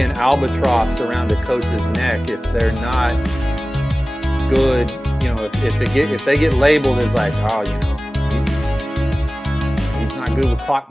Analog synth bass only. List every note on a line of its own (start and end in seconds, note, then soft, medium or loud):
0.00 0.13 E2 loud
0.32 0.46 E2 medium
0.48 0.62 E2 medium
0.64 0.78 E2 loud
0.81 0.94 E1 medium
1.13 1.27 E2 medium
1.30 1.43 E2 loud
1.62 1.76 E2 loud
1.79 1.92 E2 medium
1.95 2.09 E2 loud
2.11 2.25 E2 medium
2.44 2.58 E1 medium
2.60 2.74 C#2 loud
2.93 3.06 C#2 loud
3.09 3.23 C#2 medium
3.25 3.39 C#2 loud
3.42 3.55 G#1 medium
3.74 3.88 C#2 medium
3.91 4.04 C#2 loud
4.23 4.37 C#2 loud
4.40 4.53 C#2 medium
4.56 4.70 G#1 loud
4.72 4.86 C#2 medium
5.05 5.18 C#2 medium
5.21 5.35 G#1 loud
5.54 5.67 G#1 loud
5.70 5.84 G#1 medium
5.86 6.00 G#1 loud
6.03 6.16 G#2 medium
6.35 6.49 G#1 medium
6.52 6.65 G#1 loud
6.84 6.98 G#1 loud
7.00 7.14 G#1 medium
7.17 7.30 D#2 loud
7.33 7.47 G#1 medium
7.66 7.79 G#1 medium
7.82 7.96 C#2 loud
8.15 8.28 C#2 loud
8.31 8.44 C#2 medium
8.47 8.61 C#2 loud
8.63 8.77 G#1 medium
8.96 9.10 C#2 medium
9.45 9.59 C#2 loud
9.61 9.75 C#2 medium
9.78 9.91 G#1 loud
9.94 10.08 C#2 medium
10.27 10.40 C#2 medium
10.43 10.56 B1 loud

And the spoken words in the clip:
an albatross around a coach's neck if they're not good. You know, if if it get if they get labeled as like oh you know he he's not good with clock